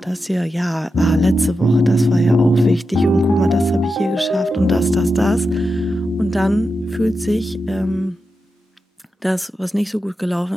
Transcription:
0.95 1.46 D#2 medium
0.95 1.46 F#3 medium
0.95 1.46 A#3 medium
0.95 1.47 C#4 medium
0.95 1.47 D#4 medium
1.61 2.26 A#2 medium
1.61 2.27 G#3 medium
1.61 2.28 C4 medium
1.61 2.29 C#4 medium
1.61 2.29 F4 medium
2.27 2.70 A#2 medium
2.27 2.71 G#3 medium
2.27 2.71 C4 medium
2.27 2.71 C#4 medium
2.27 2.72 F4 medium
2.94 3.84 F2 medium
2.94 3.84 G#3 medium
2.94 3.84 C4 medium
2.94 3.85 D#4 medium
2.94 3.05 F4 medium
2.94 3.27 G5 medium
3.04 3.89 G4 medium
3.29 3.49 G#5 medium
3.50 3.81 F5 medium
3.83 3.95 G#5 medium
3.96 4.28 D#4 soft
3.96 4.28 C5 medium
3.96 4.16 G5 medium
4.17 4.28 D#5 medium
4.30 4.50 G4 soft
4.30 4.50 D#5 medium
4.51 4.83 D#4 soft
4.51 4.82 C5 medium
4.57 7.93 D#2 medium
4.57 7.96 F#3 medium
4.63 8.00 A#3 medium
4.63 8.03 C#4 medium
4.70 8.06 F4 medium

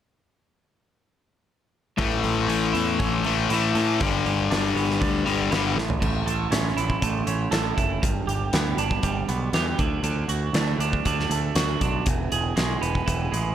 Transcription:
1.97 2.23 A1 medium
1.97 3.22 A2 medium
1.97 3.24 A2 medium
1.97 3.23 E3 medium
1.97 3.24 A3 medium
1.97 kick medium
1.97 open hi-hat medium
2.23 2.47 A1 medium
2.23 3.24 A3 soft
2.23 open hi-hat soft
2.48 2.73 A1 medium
2.48 2.98 C#4 medium
2.48 open hi-hat medium
2.73 2.98 E2 medium
2.73 3.49 E4 medium
2.73 open hi-hat soft
2.99 3.47 A1 medium
2.99 4.00 C#4 medium
2.99 kick medium
2.99 open hi-hat medium
3.24 3.49 E3 medium
3.24 4.00 A3 soft
3.24 3.49 A3 medium
3.24 open hi-hat soft
3.29 3.50 A2 medium
3.50 3.73 A1 medium
3.50 3.99 A2 medium
3.50 4.00 E3 medium
3.50 4.00 E4 medium
3.50 open hi-hat medium
3.54 4.01 A3 medium
3.75 3.99 A2 medium
3.75 4.00 A4 medium
3.75 open hi-hat soft
4.00 4.24 G1 medium
4.00 5.24 G2 medium
4.00 5.25 D3 medium
4.00 4.25 G3 medium
4.00 5.24 G3 medium
4.00 kick medium
4.00 open hi-hat medium
4.26 4.49 G1 medium
4.26 5.24 G3 medium
4.26 open hi-hat soft
4.50 4.74 G1 medium
4.50 4.99 D4 medium
4.50 snare medium
4.50 open hi-hat medium
4.75 4.99 G1 medium
4.75 5.50 B3 medium
4.75 open hi-hat soft
4.90 snare soft
5.00 5.25 D2 medium
5.00 5.76 D4 medium
5.00 kick medium
5.00 open hi-hat medium
5.25 5.50 G1 medium
5.25 5.50 D3 medium
5.25 5.76 G3 medium
5.25 5.49 G3 medium
5.25 open hi-hat soft
5.29 5.50 G2 medium
5.51 5.75 G1 medium
5.51 5.75 G2 medium
5.51 5.76 D3 medium
5.51 5.76 G3 medium
5.51 5.76 B3 medium
5.51 snare medium
5.51 open hi-hat medium
5.76 6.00 A1 medium
5.76 5.99 A2 medium
5.76 snare soft
5.90 floor tom medium
6.01 6.22 A1 medium
6.01 7.27 A2 medium
6.01 kick medium
6.01 crash medium
6.26 6.46 A1 medium
6.26 7.50 A4 medium
6.26 closed hi-hat medium
6.51 6.71 A1 medium
6.51 7.26 C#4 medium
6.51 snare medium
6.51 closed hi-hat medium
6.76 6.96 A1 medium
6.76 7.76 E4 medium
6.76 closed hi-hat medium
6.90 kick medium
7.02 7.22 A1 medium
7.02 8.03 A3 medium
7.02 kick medium
7.02 closed hi-hat medium
7.27 7.47 A1 medium
7.27 8.03 C#4 medium
7.27 closed hi-hat medium
7.51 7.72 A1 medium
7.51 8.02 A4 medium
7.51 snare medium
7.51 closed hi-hat medium
7.77 7.97 F#1 medium
7.77 8.02 E4 medium
7.77 kick medium
7.77 closed hi-hat medium
8.02 8.23 G1 medium
8.02 9.28 G2 medium
8.02 kick medium
8.02 closed hi-hat medium
8.27 8.48 G1 medium
8.27 9.53 G4 medium
8.27 closed hi-hat soft
8.53 8.73 D2 medium
8.53 9.27 B3 medium
8.53 snare loud
8.53 closed hi-hat medium
8.77 8.97 G1 medium
8.77 9.79 D4 medium
8.77 closed hi-hat soft
8.91 kick medium
9.03 9.23 G1 medium
9.03 9.78 G3 medium
9.03 kick medium
9.03 closed hi-hat medium
9.28 9.48 B1 medium
9.28 9.79 B3 medium
9.28 closed hi-hat soft
9.53 9.73 E2 medium
9.53 9.79 G4 medium
9.53 snare loud
9.53 closed hi-hat medium
9.79 9.99 D2 medium
9.79 10.03 D3 medium
9.79 kick medium
9.79 closed hi-hat soft
10.03 10.23 D2 medium
10.03 11.05 D3 medium
10.03 closed hi-hat medium
10.28 10.49 D2 medium
10.28 11.55 F#4 medium
10.28 closed hi-hat medium
10.53 10.74 D2 medium
10.53 11.30 A3 medium
10.53 snare medium
10.53 closed hi-hat medium
10.78 10.99 D2 medium
10.78 11.80 D4 medium
10.78 closed hi-hat medium
10.93 kick medium
11.05 11.25 D2 medium
11.05 12.07 D3 medium
11.05 kick medium
11.05 closed hi-hat medium
11.20 snare soft
11.30 11.50 D2 medium
11.30 12.07 A3 medium
11.30 closed hi-hat medium
11.55 11.75 D2 medium
11.55 12.06 F#4 medium
11.55 snare loud
11.55 closed hi-hat medium
11.81 12.01 B1 medium
11.81 12.07 D4 medium
11.81 kick medium
11.81 closed hi-hat medium
12.06 12.26 E1 medium
12.06 13.32 E2 medium
12.06 kick medium
12.06 closed hi-hat medium
12.32 12.52 E1 medium
12.32 13.54 G#4 medium
12.32 closed hi-hat medium
12.56 12.76 B1 medium
12.56 13.31 G#3 medium
12.56 snare medium
12.56 closed hi-hat medium
12.81 13.01 E1 medium
12.81 13.54 B3 medium
12.81 closed hi-hat medium
12.95 kick medium
13.06 13.28 E1 medium
13.06 13.54 E3 medium
13.06 kick medium
13.06 closed hi-hat medium
13.32 13.52 A1 medium
13.32 13.54 G#3 medium
13.32 closed hi-hat medium

